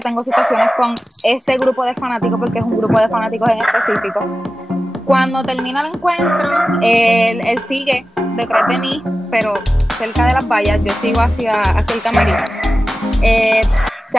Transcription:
1.48 kick loud
1.62 cross-stick medium
1.97 kick loud
2.22 2.69 F#3 medium
2.22 2.69 C#4 medium
2.22 2.69 F4 loud
2.47 kick loud
2.71 3.07 F#3 medium
2.71 3.07 C#4 medium
2.71 3.07 F4 medium
2.96 kick loud
3.10 4.17 F#3 medium
3.10 4.18 C#4 medium
3.10 4.18 F4 medium
3.46 kick loud
3.60 cross-stick medium
3.96 kick loud
4.20 4.67 F#3 loud
4.20 4.67 C#4 medium
4.20 4.68 F4 loud
4.45 kick loud
4.70 5.05 F#3 medium
4.70 5.06 C#4 medium
4.70 5.06 F4 medium
4.95 kick loud
5.08 6.16 F#3 medium
5.08 6.16 C#4 medium
5.08 6.17 F4 medium
5.44 kick loud
5.59 cross-stick medium
5.94 kick loud
6.18 6.66 F#3 medium
6.18 6.66 C#4 medium
6.18 6.66 F4 loud
6.44 kick loud
6.68 7.04 F#3 medium
6.68 7.04 C#4 medium
6.68 7.04 F4 medium
6.93 kick loud
7.06 8.14 F#3 medium
7.06 8.15 C#4 medium
7.06 8.15 F4 medium
7.43 kick loud
7.57 cross-stick medium
7.92 kick loud
8.17 8.64 F#3 loud
8.17 8.64 C#4 medium
8.17 8.64 F4 loud
8.17 cross-stick medium
8.42 kick loud
8.66 9.02 F#3 medium
8.66 9.02 C#4 medium
8.66 9.03 F4 medium
8.91 kick loud
9.05 9.40 F#3 medium
9.05 9.40 C#4 medium
9.05 9.40 F4 medium
9.41 kick loud
9.41 closed hi-hat medium
9.55 cross-stick medium
9.66 9.82 D#1 loud
9.66 open hi-hat medium
9.80 closed hi-hat soft
9.91 kick loud
9.91 clap loud
9.91 closed hi-hat medium
10.05 closed hi-hat soft
10.15 10.32 D#2 medium
10.15 10.62 G#3 medium
10.15 10.62 C4 medium
10.15 10.63 D#4 loud
10.15 open hi-hat loud
10.30 closed hi-hat soft
10.40 kick loud
10.40 closed hi-hat medium
10.65 10.82 D#1 medium
10.65 11.00 G#3 medium
10.65 11.01 C4 medium
10.65 11.01 D#4 medium
10.65 open hi-hat medium
10.90 kick loud
10.90 clap loud
10.90 closed hi-hat medium
11.03 12.11 G#3 medium
11.03 12.11 C4 medium
11.03 12.12 D#4 medium
11.03 closed hi-hat soft
11.15 11.31 D#1 loud
11.15 open hi-hat loud
11.39 kick loud
11.39 closed hi-hat medium
11.54 cross-stick medium
11.64 11.81 D#1 loud
11.64 open hi-hat medium
11.78 closed hi-hat soft
11.89 kick loud
11.89 clap loud
11.89 closed hi-hat medium
12.03 closed hi-hat soft
12.13 12.30 D#2 medium
12.13 12.61 G#3 medium
12.13 12.61 C4 medium
12.13 12.61 D#4 loud
12.13 open hi-hat medium
12.28 closed hi-hat soft
12.39 kick loud
12.39 closed hi-hat medium
12.63 12.80 D#1 medium
12.63 12.99 G#3 medium
12.63 12.99 C4 medium
12.63 12.99 D#4 medium
12.63 open hi-hat medium
12.88 kick loud
12.88 clap loud
12.88 closed hi-hat medium
13.01 13.89 G#3 medium
13.01 13.89 C4 medium
13.01 13.89 D#4 medium
13.01 closed hi-hat soft
13.13 13.30 D#1 loud
13.13 open hi-hat loud
13.38 kick loud
13.38 closed hi-hat medium
13.38 riser medium
13.52 cross-stick medium
13.62 13.79 D#1 medium
13.62 open hi-hat loud
13.77 closed hi-hat soft

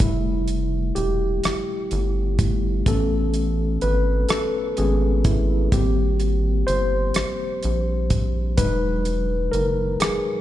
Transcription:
0.00 0.92 F1 medium
0.00 0.64 G3 medium
0.00 0.64 A3 soft
0.00 0.64 E4 medium
0.00 kick loud
0.00 closed hi-hat medium
0.48 closed hi-hat soft
0.95 1.40 E1 medium
0.95 2.92 G4 medium
0.95 closed hi-hat soft
1.44 1.54 G1 soft
1.44 cross-stick medium
1.44 closed hi-hat medium
1.91 2.83 G1 medium
1.91 closed hi-hat soft
2.39 2.83 G3 soft
2.39 2.83 A3 soft
2.39 2.83 E4 soft
2.39 kick medium
2.39 closed hi-hat soft
2.86 3.78 A1 medium
2.86 5.69 A3 soft
2.86 4.77 B3 soft
2.86 4.78 C#4 medium
2.86 3.85 A4 medium
2.86 kick medium
2.86 closed hi-hat medium
3.34 closed hi-hat soft
3.81 4.26 G#1 medium
3.81 4.26 B4 medium
3.81 closed hi-hat soft
4.29 4.40 G#1 soft
4.29 4.78 A4 medium
4.29 cross-stick loud
4.29 closed hi-hat medium
4.77 5.69 G#1 medium
4.77 5.21 G#3 soft
4.77 5.21 B3 soft
4.77 5.21 C#4 soft
4.77 5.26 G#4 medium
4.77 closed hi-hat soft
5.24 5.74 E4 medium
5.24 kick medium
5.24 closed hi-hat soft
5.72 6.64 G#1 loud
5.72 6.36 G3 soft
5.72 6.36 A#3 soft
5.72 6.36 C4 medium
5.72 6.71 G4 medium
5.72 kick loud
5.72 closed hi-hat medium
6.20 closed hi-hat soft
6.67 7.12 G1 medium
6.67 8.63 C5 medium
6.67 closed hi-hat soft
7.14 7.26 A#1 soft
7.14 cross-stick loud
7.14 closed hi-hat medium
7.63 8.60 A#1 medium
7.63 closed hi-hat soft
8.10 kick medium
8.10 closed hi-hat soft
8.57 9.49 E1 medium
8.57 9.21 F#3 soft
8.57 9.21 G#3 soft
8.57 9.22 D#4 medium
8.57 9.56 B4 medium
8.57 kick loud
8.57 closed hi-hat medium
9.05 closed hi-hat soft
9.52 9.97 F#1 medium
9.52 10.01 A#4 medium
9.52 closed hi-hat soft
10.00 10.11 F#1 soft
10.00 10.41 G#4 medium
10.00 cross-stick loud
10.00 closed hi-hat medium

